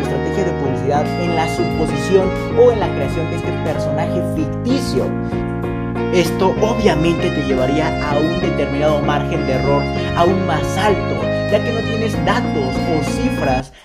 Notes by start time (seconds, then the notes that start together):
Already playing: D#2
0.03 C#4 D#4 F#4 A#4
0.34 C#4 D#4 F#4
0.64 G#1 C#4 D#4 F#4
0.95 A#1 A#3 C#4 G#4
1.01 F5
1.26 A#3 C#4 G#4
1.57 A#1 A#3 C#4 G#4
1.88 A#3 C#4 G#4
1.92 D#5
2.19 A#3 C#4 G#4 C#5
2.50 F#1 A#3 C#4 G#4 A#4
2.81 G#1 G#3 C#4 F4 G#4
3.11 G#3 C#4 F4
3.43 G#1 G#3 C#4 F4
3.74 G#1 G#3 C4 D#4
4.06 G#3 C4 D#4
4.38 G#1 G#3 C4 D#4
4.69 A#1 A#3 C#4 F4
5.00 A#3 C#4 F4
5.31 A#1 A#3 C#4 F4
5.63 A#3 C#4 F4
5.95 A#3 C#4 F4 A#4
6.25 A#1 A#3 C#4 F4
6.56 C2 G#3 C4 F4 C5
6.87 G#3 C4 F4
7.18 C2 G#3 C4 F4 D#5
7.49 G#3 C4 F4 F5
7.81 G#3 C4 F4
8.10 C2 G#3 C4 F4 D#5
8.41 C#2 G#3 C#4 F4 C#5
8.72 G#3 C#4 F4
9.03 C#2 G#3 C#4 F4
9.34 G#3 C#4 F4
9.38 F5
9.65 G#3 C#4 F4
9.95 F#1 G#3 C#4 F4 D#5
10.26 G#1 G#3 C#4 F4 C#5
10.57 G#3 C#4 F4
10.88 G#1 G#3 C#4 F4
11.20 G#1 G#3 C4 D#4 D#5
11.51 G#3 C4 D#4
11.83 G#1 G#3 C4 D#4
12.13 A#1 A#3 C4 C#4 F5
12.44 A#3 C4 C#4
12.75 A#1 A#3 C4 C#4
13.06 A#3 C4 C#4 G#5
13.37 A#3 C4 C#4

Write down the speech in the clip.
estrategia de publicidad en la suposición o en la creación de este personaje ficticio Esto obviamente te llevaría a un determinado margen de error aún más alto, ya que no tienes datos o cifras